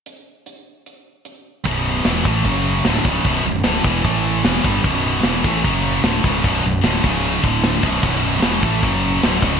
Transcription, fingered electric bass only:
\new Staff \with { instrumentName = "Fingered electric bass" } { \clef bass \time 4/4 \key b \minor \tempo 4 = 150 r1 | b,,,4 e,,8 a,,8 fis,,4 d,,8 cis,,8 | b,,,8 b,,,8 d,,8 e,,8 a,,4 e,,8 g,,8 | b,,,4 e,,8 a,,8 fis,,4 d,,8 cis,,8 |
b,,,8 b,,,8 d,,8 cis,,4 d,,4 b,,,8 | b,,,4 e,,8 a,,8 fis,,4 d,,8 cis,,8 | }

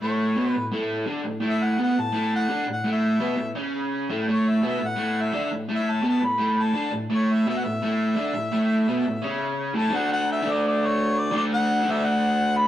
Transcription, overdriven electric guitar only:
\new Staff \with { instrumentName = "Overdriven electric guitar" } { \clef bass \time 4/4 \key a \major \tempo 4 = 170 <a, a>4 <b, b>8 a,8 <a, a>4 <d d'>8 a,8 | <a, a>4 <b, b>8 a,8 <a, a>4 <d d'>8 a,8 | <a, a>4 <b, b>8 a,8 <cis cis'>4. <a, a>8 | <a, a>4 <b, b>8 a,8 <a, a>4 <d d'>8 a,8 |
<a, a>4 <b, b>8 a,8 <a, a>4 <d d'>8 a,8 | <a, a>4 <b, b>8 a,8 <a, a>4 <d d'>8 a,8 | <a, a>4 <b, b>8 a,8 <cis cis'>4. <a, a>8 | <d a d'>4. <d a d'>2~ <d a d'>8 |
<d a d'>4. <d a d'>2~ <d a d'>8 | }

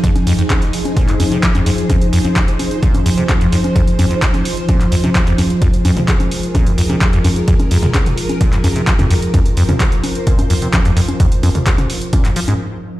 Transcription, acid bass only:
\new Staff \with { instrumentName = "Acid bass" } { \clef bass \time 4/4 \key f \minor \tempo 4 = 129 f,16 r16 f,16 f,16 r4 bes,16 f,16 f,16 c16 f16 f,16 f,16 r16 | f,16 r16 f,16 f,16 r4 bes,16 f,16 f,16 c16 f16 f,16 f,16 r16 | f,16 r16 f,16 f,16 r4 bes,16 f,16 f,16 c16 f16 f,16 f,16 r16 | f,16 r16 f,16 f,16 r4 bes,16 f,16 f,16 c16 f16 f,16 f,16 r16 |
f,16 r16 f,16 f,16 r4 bes,16 f,16 f,16 c16 f16 f,16 f,16 r16 | f,16 r16 f,16 f,16 r4 bes,16 f,16 f,16 c16 f16 f,16 f,16 r16 | f,16 r16 f,16 f,16 r4 bes,16 f,16 f16 aes,16 r4 | }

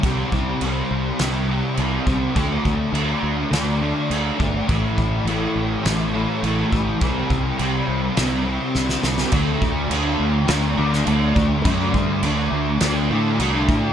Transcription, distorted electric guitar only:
\new Staff \with { instrumentName = "Distorted electric guitar" } { \time 4/4 \key c \lydian \tempo 4 = 103 <c g c'>4 <c g c'>4 <c g c'>8 <g c'>4 <g c'>8 | <d a d'>4 <d a d'>4 <d a d'>8 <a d'>4 <a d'>8 | <a, e a>4 <a, e a>4 <a, e a>8 <e a>4 <e a>8 | <c g c'>4 <c g c'>4 <c g c'>8 <g c'>4 <g c'>8 |
<d a d'>4 <d a d'>4 <d a d'>8 <a d'>8 <d a d'>4 | <d a d'>4 <d a d'>4 <d a d'>8 <a d'>8 <d a d'>4 | }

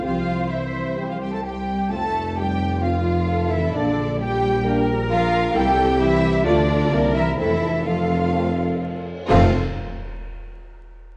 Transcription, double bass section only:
\new Staff \with { instrumentName = "Double bass section" } { \clef bass \time 4/4 \key f \major \tempo 4 = 128 c,2.~ c,8 r8 | f,1 | bes,,1 | c,2 d,4 c,4 |
f,2.~ f,8 r8 | f,,8 r2. r8 | }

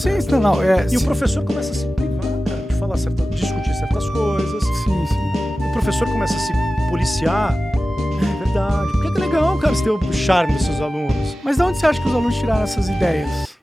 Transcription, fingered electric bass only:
\new Staff \with { instrumentName = "Fingered electric bass" } { \clef bass \time 4/4 \key g \minor \tempo 4 = 125 g,,8 d,4 bes,,8 d,8 g,8 d,8 cis,8 | c,8 g,,4 a,,8 bes,,8. g,,16 g,,8 aes,,8 | g,,8 d,4 bes,,8 d,8 g,8 d,8 cis,8 | c,8 g,,4 a,,8 bes,,8. g,,16 g,,8 aes,,8 |
g,,8 d,4 bes,,8 d,8 g,8 d,8 cis,8 | c,8 r16 c,16 c,8 r16 c,16 g,,8 r8 g,,8 r8 | g,,8. f,,8. g,,4 g,,8 d,8 cis,8 | }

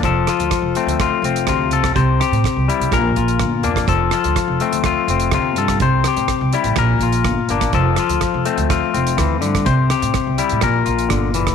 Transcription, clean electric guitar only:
\new Staff \with { instrumentName = "Clean electric guitar" } { \time 4/4 \key f \major \tempo 4 = 124 << { a'8 f'4 c'8 f'8 c'8 f'8 a'8 | c''8 g'4 e'8 bes'8 f'4 d'8 | a'8 f'4 c'8 f'8 c'8 f'8 a'8 | c''8 g'4 e'8 bes'8 f'4 d'8 |
a'8 f'4 c'8 f'8 c'4. | c''8 g'4 e'8 bes'8 f'4. | } \\ { f4. a4. c4 | c4. g8 bes,4. bes8 | f4. a4. c4 | c4. g8 bes,4. bes8 |
f4. a4. e8 d8 | c4. g8 bes,4 d8 e8 | } >> }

